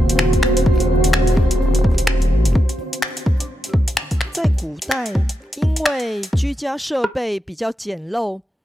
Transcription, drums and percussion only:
0.09 closed hi-hat
0.19 finger snap
0.33 kick, closed hi-hat
0.43 finger snap
0.57 closed hi-hat
0.66 kick
0.80 closed hi-hat
1.04 closed hi-hat
1.13 finger snap
1.27 closed hi-hat
1.37 kick
1.51 closed hi-hat
1.75 closed hi-hat
1.84 kick
1.98 closed hi-hat
2.07 finger snap
2.22 closed hi-hat
2.45 closed hi-hat
2.55 kick
2.69 closed hi-hat
2.93 closed hi-hat
3.02 finger snap
3.17 closed hi-hat
3.26 kick
3.40 closed hi-hat
3.64 closed hi-hat
3.73 kick
3.88 closed hi-hat
3.97 finger snap
4.11 kick, closed hi-hat
4.21 finger snap
4.35 closed hi-hat
4.44 kick
4.58 closed hi-hat
4.82 closed hi-hat
4.91 finger snap
5.06 closed hi-hat
5.15 kick
5.29 closed hi-hat
5.53 closed hi-hat
5.62 kick
5.76 closed hi-hat
5.86 finger snap
6.00 closed hi-hat
6.23 closed hi-hat
6.33 kick
7.04 cross-stick

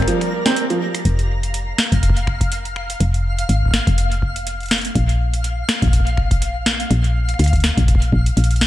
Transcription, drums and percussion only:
0.02 finger snap
0.08 closed hi-hat
0.21 finger snap, closed hi-hat
0.46 snare, closed hi-hat
0.56 closed hi-hat
0.70 closed hi-hat
0.95 finger snap, closed hi-hat
1.05 kick, closed hi-hat
1.19 closed hi-hat
1.43 closed hi-hat
1.54 closed hi-hat
1.78 finger snap, snare
1.92 kick, closed hi-hat
1.97 kick
2.03 kick, closed hi-hat
2.10 kick
2.17 closed hi-hat
2.27 finger snap, kick
2.41 kick, closed hi-hat
2.52 closed hi-hat
2.65 closed hi-hat
2.76 finger snap
2.90 closed hi-hat
3.00 closed hi-hat
3.14 closed hi-hat
3.38 closed hi-hat
3.49 closed hi-hat
3.63 kick
3.65 kick
3.68 kick
3.71 kick, snare
3.87 kick, closed hi-hat
3.98 closed hi-hat
4.12 closed hi-hat
4.22 kick
4.36 closed hi-hat
4.47 closed hi-hat
4.60 closed hi-hat
4.63 closed hi-hat
4.66 closed hi-hat
4.68 finger snap, snare, closed hi-hat
4.71 closed hi-hat
4.75 closed hi-hat
4.78 closed hi-hat
4.81 closed hi-hat
4.85 closed hi-hat
4.95 kick, closed hi-hat
5.09 closed hi-hat
5.34 closed hi-hat
5.44 closed hi-hat
5.69 finger snap, snare
5.82 kick, closed hi-hat
5.88 kick
5.93 kick, closed hi-hat
6.00 kick
6.07 closed hi-hat
6.17 finger snap, kick
6.31 kick, closed hi-hat
6.42 closed hi-hat
6.66 finger snap, snare, closed hi-hat
6.80 closed hi-hat
6.91 closed hi-hat
7.04 closed hi-hat
7.29 finger snap, closed hi-hat
7.34 finger snap
7.39 finger snap, closed hi-hat
7.44 finger snap, closed hi-hat
7.48 closed hi-hat
7.53 kick, closed hi-hat
7.56 closed hi-hat
7.60 finger snap, snare, closed hi-hat
7.77 kick, closed hi-hat
7.83 kick
7.88 kick, closed hi-hat
7.95 kick
8.02 closed hi-hat
8.13 kick
8.26 closed hi-hat
8.37 closed hi-hat
8.44 closed hi-hat
8.51 closed hi-hat
8.56 closed hi-hat
8.61 finger snap, snare

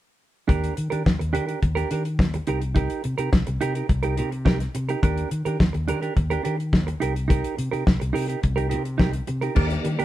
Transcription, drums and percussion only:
0.49 kick, closed hi-hat
0.64 closed hi-hat
0.77 closed hi-hat
0.92 closed hi-hat
1.06 kick, snare
1.21 closed hi-hat
1.35 closed hi-hat
1.49 closed hi-hat
1.62 kick, closed hi-hat
1.77 closed hi-hat
1.91 closed hi-hat
2.05 closed hi-hat
2.19 kick, snare
2.34 closed hi-hat
2.47 closed hi-hat
2.62 closed hi-hat
2.76 kick, closed hi-hat
2.90 closed hi-hat
3.04 closed hi-hat
3.18 closed hi-hat
3.33 kick, snare
3.47 closed hi-hat
3.61 closed hi-hat
3.75 closed hi-hat
3.89 kick, closed hi-hat
4.03 closed hi-hat
4.17 closed hi-hat
4.32 closed hi-hat
4.46 kick, snare
4.60 snare, closed hi-hat
4.75 closed hi-hat
4.89 closed hi-hat
5.03 kick, closed hi-hat
5.17 closed hi-hat
5.31 closed hi-hat
5.46 closed hi-hat
5.60 kick, snare
5.74 closed hi-hat
5.88 closed hi-hat
6.02 closed hi-hat
6.17 kick, closed hi-hat
6.31 closed hi-hat
6.45 closed hi-hat
6.60 closed hi-hat
6.73 kick, snare
6.88 closed hi-hat
7.02 closed hi-hat
7.16 closed hi-hat
7.30 kick, closed hi-hat
7.44 closed hi-hat
7.59 closed hi-hat
7.73 closed hi-hat
7.87 kick, snare
8.01 closed hi-hat
8.16 open hi-hat
8.30 closed hi-hat
8.43 kick, closed hi-hat
8.58 closed hi-hat
8.71 closed hi-hat
8.85 closed hi-hat
9.00 kick, snare
9.13 closed hi-hat
9.27 closed hi-hat
9.42 closed hi-hat
9.56 kick, crash
9.70 closed hi-hat
9.85 closed hi-hat
9.99 closed hi-hat

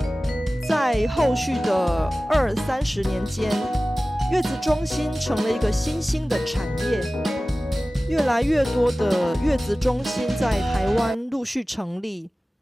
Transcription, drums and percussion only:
0.00 kick, closed hi-hat
0.24 kick, closed hi-hat
0.46 kick, closed hi-hat
0.69 snare, closed hi-hat
0.92 kick, closed hi-hat
1.17 closed hi-hat
1.41 closed hi-hat
1.53 snare
1.64 snare, closed hi-hat
1.87 kick, closed hi-hat
1.99 kick
2.11 closed hi-hat
2.34 kick, closed hi-hat
2.57 snare, closed hi-hat
2.81 kick, closed hi-hat
3.03 kick, closed hi-hat, tambourine
3.26 closed hi-hat, tambourine
3.40 snare
3.50 snare, closed hi-hat, tambourine
3.63 snare
3.73 kick, closed hi-hat, tambourine
3.96 kick, closed hi-hat, tambourine
4.19 kick, closed hi-hat, tambourine
4.43 snare, closed hi-hat, tambourine
4.66 kick, closed hi-hat, tambourine
4.90 closed hi-hat, tambourine
5.13 closed hi-hat, tambourine
5.37 snare, closed hi-hat, tambourine
5.51 snare
5.61 kick, closed hi-hat, tambourine
5.73 kick
5.84 closed hi-hat, tambourine
6.08 kick, closed hi-hat, tambourine
6.30 snare, closed hi-hat, tambourine
6.54 kick, closed hi-hat, tambourine
6.78 closed hi-hat, tambourine
7.01 closed hi-hat, tambourine
7.25 snare, closed hi-hat, tambourine
7.48 kick, closed hi-hat, tambourine
7.72 kick, closed hi-hat, tambourine
7.94 kick, closed hi-hat, tambourine
8.18 snare, closed hi-hat, tambourine
8.42 kick, closed hi-hat, tambourine
8.65 closed hi-hat, tambourine
8.87 closed hi-hat, tambourine
9.10 snare, closed hi-hat, tambourine
9.34 kick, closed hi-hat, tambourine
9.47 kick
9.58 closed hi-hat, tambourine
9.81 kick, closed hi-hat, tambourine
10.04 snare, tambourine
10.16 snare
10.28 snare, tambourine
10.40 snare
10.51 kick, crash, tambourine
10.74 kick, closed hi-hat, tambourine
10.86 snare
10.97 snare, closed hi-hat, tambourine

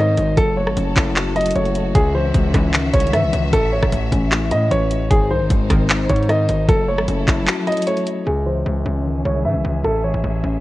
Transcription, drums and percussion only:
0.17 closed hi-hat
0.37 kick, closed hi-hat
0.67 cross-stick
0.77 closed hi-hat
0.96 kick, clap, closed hi-hat
1.16 clap, closed hi-hat
1.36 closed hi-hat
1.41 closed hi-hat
1.46 closed hi-hat
1.51 closed hi-hat
1.56 closed hi-hat
1.65 closed hi-hat
1.75 closed hi-hat
1.95 kick, closed hi-hat
2.34 kick, closed hi-hat
2.54 kick, cross-stick, closed hi-hat
2.74 clap, closed hi-hat
2.94 kick, closed hi-hat
3.00 closed hi-hat
3.07 closed hi-hat
3.13 cross-stick, closed hi-hat
3.33 closed hi-hat
3.53 kick, closed hi-hat
3.83 kick, cross-stick
3.92 closed hi-hat
4.12 kick, closed hi-hat
4.32 clap, closed hi-hat
4.51 closed hi-hat
4.71 closed hi-hat
4.91 closed hi-hat
5.11 kick, closed hi-hat
5.50 kick, closed hi-hat
5.70 kick, cross-stick, closed hi-hat
5.90 clap, closed hi-hat
6.09 kick, closed hi-hat
6.16 closed hi-hat
6.23 closed hi-hat
6.29 cross-stick, closed hi-hat
6.49 closed hi-hat
6.69 kick, closed hi-hat
6.98 cross-stick
7.08 closed hi-hat
7.28 kick, clap, closed hi-hat
7.48 clap, closed hi-hat
7.67 closed hi-hat
7.72 closed hi-hat
7.77 closed hi-hat
7.82 closed hi-hat
7.87 closed hi-hat
7.97 closed hi-hat
8.07 closed hi-hat

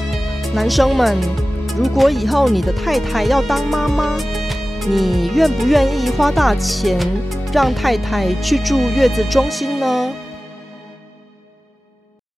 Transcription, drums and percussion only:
0.13 kick, shaker
0.44 shaker
0.60 shaker
0.75 kick, shaker
1.06 shaker
1.22 shaker
1.38 kick, shaker
1.69 shaker
1.84 shaker
2.00 kick, clap, shaker
2.31 shaker
2.47 shaker
2.62 kick, shaker
2.94 shaker
3.10 shaker
3.25 kick, shaker
3.56 shaker
3.72 shaker
3.88 kick, shaker
4.19 shaker
4.35 shaker
4.50 kick, clap, shaker
4.82 shaker
4.97 shaker
5.13 kick, shaker
5.45 shaker
5.60 shaker
5.75 kick, shaker
6.06 shaker
6.22 shaker
6.38 kick, shaker
6.69 shaker
6.84 shaker
7.00 kick, clap, shaker
7.32 shaker
7.47 shaker
7.63 snare, floor tom, open hi-hat

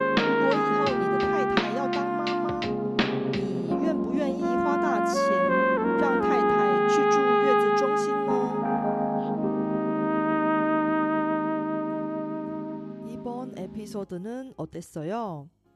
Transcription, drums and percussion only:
0.17 snare, closed hi-hat
0.51 closed hi-hat
0.86 kick, closed hi-hat
1.20 kick, closed hi-hat
1.57 snare, closed hi-hat
1.93 closed hi-hat
2.27 closed hi-hat
2.49 kick
2.62 kick, closed hi-hat
2.99 snare, closed hi-hat
3.33 kick, closed hi-hat

